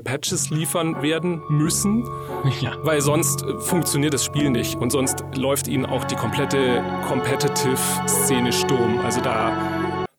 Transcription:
0.29 synth drone F#1, double bass section F#1, cello section F#2, violin section C#6 D6
0.62 grand piano G#5
0.97 viola section C#4 F#4, violin section A4 F#5
1.65 cello section C#2, double bass section C#2
2.33 viola section C#4 F#4, violin section A4 F#5
3.01 double bass section F#1, cello section F#2
3.59 violin section D#6
3.70 viola section C#4 F#4, violin section A4 F#5
4.37 double bass section C#2, cello section C#2, grand piano E4 E5
5.05 viola section C#4 F#4, violin section A4 F#5
5.73 synth drone F#1, double bass section F#1, cello section F#2, viola section C#4, violin section F#5 A5 C#6
6.43 violin section F#6
6.77 grand piano F#4 F#5
7.09 viola section A4
7.45 grand piano A4 A5
8.12 viola section G#4, grand piano B4 B5
8.47 viola section F#4
9.14 viola section E4
9.83 viola section F#4

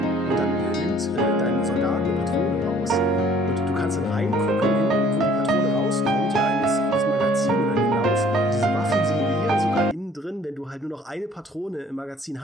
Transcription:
Already playing: nylon-string guitar F2 F3, string section F2 C3 G#3 D#4, upright piano C4 D#4 G#4 C5
0.03 nylon-string guitar D#4
0.30 upright piano G#3 D#4 G#4, nylon-string guitar F4
0.59 nylon-string guitar C4
0.74 nylon-string guitar D#4
0.88 nylon-string guitar G#3
1.17 nylon-string guitar F2 F3 G#3 C#4 F4, string section F2 C#3 G#3 A#3, upright piano G#3 C#4 G#4
1.46 nylon-string guitar F3
1.76 nylon-string guitar C#4
2.05 nylon-string guitar F4
2.33 nylon-string guitar C#4
2.62 nylon-string guitar G#3
2.88 string section F#2 F4, nylon-string guitar F#2, upright piano A#3 C#4 F4 A#4
3.18 nylon-string guitar F#3
3.48 nylon-string guitar C#4
3.76 nylon-string guitar F4
4.04 string section G#2 D#3 F#3 C4, nylon-string guitar G#2
4.33 nylon-string guitar D#3, upright piano A#4
4.48 upright piano C5
4.62 nylon-string guitar C#3 G#3 C#4 G#4, string section C#3 G#3 C#4, upright piano E4 C#5
4.90 nylon-string guitar G#3, upright piano D#5
5.21 nylon-string guitar C#4, upright piano E5
5.48 nylon-string guitar G#3, upright piano D#5
5.77 nylon-string guitar C#4
6.05 nylon-string guitar E4, upright piano G5
6.34 nylon-string guitar C#3 G#4, upright piano E5 G#5
6.62 nylon-string guitar G#3, upright piano E5
6.91 nylon-string guitar C#4, upright piano C#5
7.20 nylon-string guitar G#3, upright piano C#5
7.48 nylon-string guitar C3, upright piano A#4
7.75 nylon-string guitar A#2, upright piano G#4
7.92 upright piano A#4
8.04 nylon-string guitar G#2 F4, string section G#2 C4 F4, upright piano F4 C5
8.33 nylon-string guitar D#3, upright piano D#5
8.62 nylon-string guitar C4, upright piano F5
8.84 upright piano F5
8.90 nylon-string guitar D#3, upright piano D#5
9.19 nylon-string guitar C4
9.48 nylon-string guitar D#4, upright piano G5
9.75 nylon-string guitar G#2 F4, upright piano C5 F5

